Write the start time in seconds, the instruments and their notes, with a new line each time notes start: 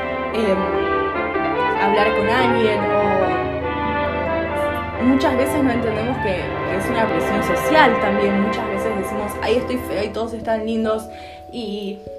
Already playing: tuba E1, double bass section E1, cello section E2, harp E3 G3 G4 C5 E5, french horn section G3, viola section C4, cor anglais C4, violin section G4, flute section C5
0.02 violin section E5
0.12 harp E4, violin section G5
0.22 violin section E5
0.30 french horn section E3, viola section G3, cor anglais G3, flute section G4, harp G4, violin section C5 G5
0.43 violin section E5
0.52 harp E5, violin section G5
0.64 violin section E5
0.71 french horn section E4, viola section G4, violin section B4 G5, flute section G5, harp C6
0.75 cor anglais G4
0.84 violin section E5
0.94 harp E5, violin section G5
1.05 violin section E5
1.13 tuba A1, double bass section A1, cello section A2, harp A2, french horn section C4, viola section F4, cor anglais F4, violin section A4 F5, flute section F5
1.24 cello section A2, violin section C5
1.34 harp F3, french horn section E4, cor anglais G4, viola section G4, flute section G5
1.44 cello section A2, violin section F5
1.54 french horn section G4, viola section B4, cor anglais B4, harp C5, flute section B5
1.65 cello section A2, violin section A4
1.75 double bass section A1, tuba A1, cello section A2, french horn section F4, harp F4, viola section A4, cor anglais A4, violin section F5, flute section A5
1.96 french horn section A4, viola section C5, cor anglais C5, harp F5, flute section C6
2.05 cello section A2, violin section F5
2.16 double bass section A1, tuba A1, cello section A2, harp F4, violin section C5
2.25 cello section A2, violin section A4
2.36 tuba G#1, double bass section G#1, harp G#2, cello section G#2, french horn section F#4, viola section A#4, cor anglais A#4, violin section C5, flute section A#5
2.47 cello section G#2, violin section G#4
2.58 harp F#3
2.68 cello section G#2, violin section C5
2.78 french horn section D#4, cor anglais G#4, viola section G#4, harp C5, violin section D#5, flute section G#5
2.89 cello section G#2, violin section F#4
2.99 tuba G#1, double bass section G#1, cello section G#2, harp F#4, violin section C5
3.20 french horn section D#4, cor anglais F#4, viola section F#4, harp D#5, flute section F#5
3.31 cello section G#2, violin section C5
3.41 double bass section G#1, tuba G#1, cello section G#2, harp F#4, violin section G#4
3.52 cello section G#2, violin section F#4
3.62 double bass section G1, tuba G1, cello section G2, harp G2, french horn section B3, cor anglais D4, viola section D4, violin section B4, flute section D5
3.83 harp G4 B4
4.03 harp G2, violin section C5 E5
4.26 french horn section C4, cor anglais E4, harp E4 C5, viola section E4, flute section E5
4.48 harp G2, french horn section B3, viola section D4, cor anglais D4, flute section D5, violin section D5 F5
4.72 harp F4 B4
4.94 double bass section C2, tuba C2, cello section C3, harp C3, french horn section G3, viola section C4, cor anglais C4, flute section C5, violin section E5
5.19 harp G3
5.43 harp C5, violin section E5
5.66 harp G4, violin section F5
5.91 harp E5, violin section G5
6.15 harp G4, violin section A5
6.38 double bass section C2, tuba C2, cello section C3, harp C3, french horn section C4, viola section C4, cor anglais C4, violin section G4 C5 E5, flute section C5, tam-tam
6.47 harp G3
6.54 harp C4
6.61 harp E4
6.68 harp C5
6.75 harp E5